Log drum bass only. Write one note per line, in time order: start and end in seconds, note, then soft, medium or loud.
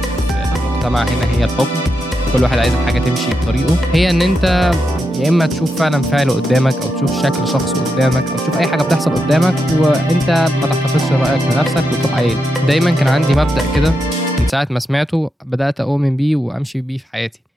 0.00 0.14 A1 loud
0.18 0.28 A1 medium
0.44 0.54 A#1 medium
0.55 0.79 C2 loud
0.82 1.19 C2 loud
1.23 1.56 B1 medium
2.12 2.35 G1 medium
2.53 2.63 B1 medium
2.64 2.88 C2 loud
3.31 3.65 C2 loud
3.68 3.92 C2 loud
3.94 4.32 B1 medium
4.36 4.46 B1 medium
4.62 4.72 C2 medium
4.73 4.96 D2 loud
13.34 13.71 A#1 loud
13.75 14.08 A1 medium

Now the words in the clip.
في, المجتمع هنا هي الحكم. إن كل واحد عايز الحاجة تمشي بطريقه. هي إن أنت يا إما تشوف فعلا فعل قدامك أو تشوف شكل شخص قدامك أو تشوف أي حاجة بتحصل قدامك وأنت ما تحتفظش رأيك لنفسك وتروح قايل. دايما كان عندي مبدأ كده من ساعة ما سمعته بدأت أؤمن بيه وأمشي بيه في حياتي.